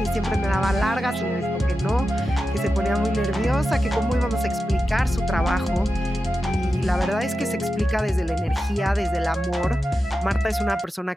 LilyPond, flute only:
\new Staff \with { instrumentName = "Flute" } { \time 4/4 \key des \lydian \tempo 4 = 155 f''8 g''8. aes''8 g''16 aes''8 e''4 f''8 | des''8 aes''8. f''8 g''16 aes''8 e''8 f''4 | des''8 e''8. f''8 e''16 f''8 e''8 f''4 | f''8 aes''8. f''8 g''16 aes''8 f''8 aes''4 |
f''8 g''8. aes''8 g''16 aes''8 e''4 f''8 | des''8 aes''8. f''8 g''16 aes''8 e''8 f''4 | des''8 e''8. f''8 e''16 f''8 e''8 f''4 | }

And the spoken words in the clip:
y siempre me daba largas y me decía que no, que se ponía muy nerviosa, que cómo íbamos a explicar su trabajo. Y la verdad es que se explica desde la energía, desde el amor. Marta es una persona